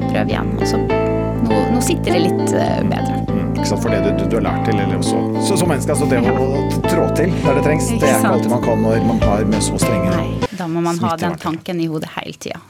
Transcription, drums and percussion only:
9.22 kick medium
9.22 closed hi-hat medium
9.52 snare soft
9.52 closed hi-hat medium
9.82 snare loud
9.82 closed hi-hat medium
10.12 closed hi-hat medium
10.42 snare soft
10.42 closed hi-hat medium

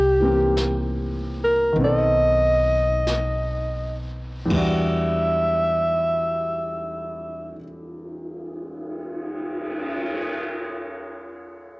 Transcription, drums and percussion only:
0.57 brush sweep soft
0.57 snare soft
0.57 hi-hat pedal soft
1.76 brush sweep soft
3.07 brush sweep soft
3.07 snare soft
3.07 hi-hat pedal soft
4.50 kick soft
4.50 crash soft
5.56 cymbal swell soft

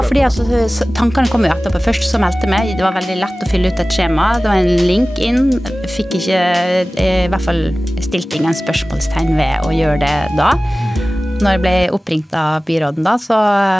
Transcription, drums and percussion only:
0.18 kick medium
0.37 kick loud
0.37 closed hi-hat medium
0.81 closed hi-hat medium
1.25 clap loud
1.25 closed hi-hat medium
1.69 kick medium
1.69 closed hi-hat soft
1.84 closed hi-hat soft
1.99 closed hi-hat medium
2.13 closed hi-hat medium
2.58 closed hi-hat medium
3.02 clap loud
3.02 closed hi-hat medium
3.46 kick loud
3.46 closed hi-hat medium
3.90 closed hi-hat medium
4.34 closed hi-hat medium
4.78 clap loud
4.78 closed hi-hat medium
5.22 closed hi-hat soft
5.37 closed hi-hat soft
5.52 closed hi-hat medium
5.66 closed hi-hat medium
6.11 closed hi-hat medium
6.55 clap loud
6.55 closed hi-hat medium
6.99 kick loud
6.99 closed hi-hat medium
7.43 closed hi-hat medium
7.87 closed hi-hat medium
8.31 clap loud
8.31 closed hi-hat medium
8.75 kick loud
8.75 closed hi-hat soft
8.90 closed hi-hat soft
9.05 closed hi-hat medium
9.19 closed hi-hat medium
9.64 closed hi-hat medium
10.08 clap loud
10.08 closed hi-hat medium
10.51 kick medium
10.51 closed hi-hat medium
10.96 kick loud
10.96 closed hi-hat medium
11.40 closed hi-hat medium

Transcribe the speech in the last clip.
fordi altså, tankene kom jo etterpå. Først så meldte meg. Det var veldig lett å fylle ut et skjema. Det var en link inn. Fikk ikke eh, I hvert fall stilte ingen spørsmålstegn ved å gjøre det da. Når jeg ble oppringt av byråden da, så,